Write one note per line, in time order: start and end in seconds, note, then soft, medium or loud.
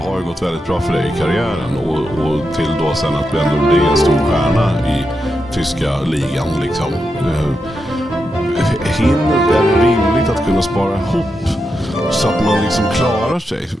0.03 0.11 C2 medium
0.03 0.11 C3 soft
0.03 0.15 E3 soft
0.03 0.31 E4 medium
0.03 0.32 G4 medium
0.16 0.28 F3 soft
0.28 0.52 G3 soft
0.52 1.89 F1 medium
0.52 1.89 F2 medium
0.52 0.57 D4 medium
0.52 0.97 A4 soft
0.52 0.63 D5 medium
0.65 0.77 E4 medium
0.65 0.76 E5 soft
0.76 1.00 F4 medium
0.76 1.00 F5 medium
1.00 1.46 A4 medium
1.00 1.12 A4 medium
1.00 1.12 A5 medium
1.11 1.24 G4 medium
1.11 1.23 G5 medium
1.24 1.47 F4 medium
1.24 1.47 F5 medium
1.47 1.59 E4 medium
1.47 1.93 A#4 soft
1.47 1.59 E5 medium
1.58 1.64 D4 medium
1.58 1.70 D5 medium
1.70 1.78 C4 medium
1.70 1.93 C5 medium
1.93 2.87 E1 medium
1.93 2.87 E2 medium
1.93 1.98 E4 medium
1.93 2.40 C5 medium
1.93 1.98 E5 medium
2.05 2.11 D4 medium
2.05 2.10 D5 medium
2.16 2.25 C4 medium
2.16 2.39 C5 medium
2.40 3.32 E4 medium
2.40 3.32 C5 medium
2.40 3.34 E5 medium
2.87 3.33 C2 medium
3.33 4.28 D2 medium
3.33 3.45 D4 loud
3.33 3.45 D5 medium
3.33 3.80 D5 medium
3.45 3.58 E4 medium
3.45 3.57 E5 medium
3.56 3.80 F4 loud
3.56 3.80 F5 medium
3.80 3.93 A4 loud
3.80 4.27 D5 medium
3.80 3.92 A5 loud
3.92 4.05 G4 medium
3.92 4.04 G5 medium
4.04 4.28 F4 medium
4.04 4.28 F5 medium
4.28 4.75 A#1 medium
4.28 4.75 A#2 medium
4.28 4.51 E4 medium
4.28 4.74 D5 medium
4.28 4.51 E5 medium
4.51 4.74 D4 medium
4.51 4.74 D5 medium
4.75 5.70 C2 medium
4.75 5.18 C3 medium
4.75 5.22 D4 medium
4.75 5.22 D5 medium
4.75 5.22 F5 soft
5.23 5.28 A2 medium
5.23 5.72 C4 medium
5.23 5.72 C5 medium
5.23 5.71 F5 soft
5.36 5.48 A#2 medium
5.47 5.71 C3 medium
5.71 5.80 C2 medium
5.71 5.84 E3 medium
5.71 6.01 E5 soft
5.85 5.97 D3 medium
5.96 6.20 C3 soft
6.21 6.29 F1 soft
6.21 6.29 F2 medium
6.21 6.25 D4 medium
6.21 6.29 C5 soft
6.21 6.32 D5 medium
6.33 6.45 E4 medium
6.33 6.45 E5 soft
6.45 6.53 F1 medium
6.45 6.53 F2 medium
6.45 6.68 F4 medium
6.45 6.54 C5 soft
6.45 6.69 F5 medium
6.68 6.77 F1 medium
6.68 6.76 F2 medium
6.68 6.80 A4 medium
6.68 6.76 C5 soft
6.68 6.80 A5 medium
6.81 6.92 G4 medium
6.81 6.85 G5 medium
6.92 7.00 F1 medium
6.92 7.00 F2 medium
6.92 7.15 F4 medium
6.92 7.00 C5 soft
6.92 7.15 F5 medium
7.15 7.23 F1 medium
7.15 7.23 F2 medium
7.15 7.27 E4 medium
7.15 7.24 C5 medium
7.15 7.27 E5 medium
7.28 7.39 D4 medium
7.28 7.39 D5 medium
7.38 7.47 F1 medium
7.38 7.47 F2 medium
7.38 7.62 C4 medium
7.38 7.46 C5 soft
7.38 7.63 C5 medium
7.62 7.70 E1 medium
7.62 7.71 E2 medium
7.62 7.67 E4 medium
7.62 7.70 C5 medium
7.62 7.75 E5 medium
7.75 7.80 D4 medium
7.75 7.80 D5 medium
7.85 7.94 E1 medium
7.85 7.94 E2 medium
7.85 8.09 C4 medium
7.85 7.93 C5 medium
7.85 7.95 C5 medium
8.08 8.18 E1 medium
8.08 8.17 E2 medium
8.08 8.17 E4 medium
8.08 8.16 C5 medium
8.08 8.19 E5 medium
8.32 8.41 E1 medium
8.32 8.41 E2 medium
8.32 8.56 F4 medium
8.32 8.40 C5 medium
8.32 8.42 F5 medium
8.56 8.64 E1 medium
8.56 8.64 E2 medium
8.56 8.64 E4 medium
8.56 8.64 C5 medium
8.56 8.64 E5 loud
8.79 8.88 E1 medium
8.79 8.87 E2 medium
8.79 9.02 D4 medium
8.79 8.87 C5 medium
8.79 8.87 D5 medium
9.02 9.11 D#2 medium
9.02 9.14 C4 loud
9.02 9.11 A4 medium
9.02 9.15 C5 medium
9.14 9.27 D#4 loud
9.14 9.26 D#5 medium
9.24 9.34 D#2 medium
9.24 9.49 F4 loud
9.24 9.34 A4 medium
9.24 9.49 F5 medium
9.49 9.57 D#2 medium
9.49 9.58 D#2 medium
9.49 9.61 A4 loud
9.49 9.57 A4 medium
9.49 9.61 A5 loud
9.61 9.73 G4 loud
9.61 9.73 G5 medium
9.72 9.81 D#2 medium
9.72 9.97 F4 loud
9.72 9.82 A4 medium
9.72 9.97 F5 medium
9.96 10.05 D2 medium
9.96 10.32 E4 medium
9.96 10.05 A#4 medium
9.96 10.34 E5 medium
10.21 10.29 D2 medium
10.21 10.29 A#4 medium
10.33 10.38 D4 medium
10.33 10.46 D5 medium
10.45 10.54 C2 medium
10.45 10.53 C3 soft
10.45 10.95 F4 medium
10.45 10.54 C5 medium
10.45 10.95 F5 medium
10.54 10.60 C3 soft
10.62 10.68 C3 soft
10.69 10.78 C2 medium
10.69 10.79 C2 medium
10.69 10.76 C3 soft
10.69 10.78 C5 soft
10.78 10.84 C3 soft
10.85 10.92 C3 soft
10.93 11.04 C2 medium
10.93 11.00 C3 soft
10.93 11.46 E4 medium
10.93 11.07 C5 medium
10.93 11.45 E5 soft
11.02 11.09 C3 soft
11.08 11.16 C3 medium
11.08 11.21 D5 medium
11.18 11.29 C2 soft
11.18 11.24 C3 soft
11.18 11.28 E5 medium
11.26 11.32 C3 medium
11.33 11.40 C3 medium
11.41 11.47 C3 medium
11.41 11.50 G5 medium
11.46 11.54 C2 soft
11.46 11.56 C3 medium
11.57 11.63 C3 medium
11.57 11.71 F5 soft
11.64 11.71 C3 medium
11.71 11.79 C2 soft
11.71 11.80 C2 soft
11.71 11.79 C3 medium
11.71 11.79 E5 soft
11.80 11.87 C3 medium
11.88 11.95 C3 medium
11.95 13.33 F1 medium
11.95 13.33 F2 medium
11.95 12.41 C3 medium
11.95 13.33 A3 medium
11.95 13.33 C4 medium
11.95 12.41 A4 medium
11.95 12.41 C5 medium
11.95 12.01 D5 medium
11.95 12.07 D5 medium
11.95 12.41 D5 medium
11.95 12.00 D6 medium
12.08 12.20 E5 medium
12.08 12.21 E6 medium
12.19 12.43 F5 medium
12.19 12.44 F5 medium
12.19 12.44 F6 medium
12.43 13.33 C3 medium
12.43 13.33 A4 medium
12.43 13.33 C5 medium
12.43 12.92 C5 medium
12.43 12.56 A5 medium
12.43 12.56 A6 medium
12.55 12.68 G5 medium
12.55 12.69 G6 medium
12.68 12.92 F5 medium
12.68 12.92 F6 medium
12.91 13.33 D5 medium
12.91 13.03 E5 medium
12.91 13.04 E5 medium
12.91 13.04 E6 loud
13.03 13.15 D5 medium
13.03 13.09 D5 medium
13.03 13.16 D6 medium
13.15 13.33 C5 medium
13.15 13.33 C6 medium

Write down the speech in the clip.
Har ju gått väldigt bra för dig i karriären. Och, och till då sen att du ändå blir en stor stjärna i tyska ligan. Liksom. Eh, Hin, är det rimligt att kunna spara ihop så att man liksom klarar sig?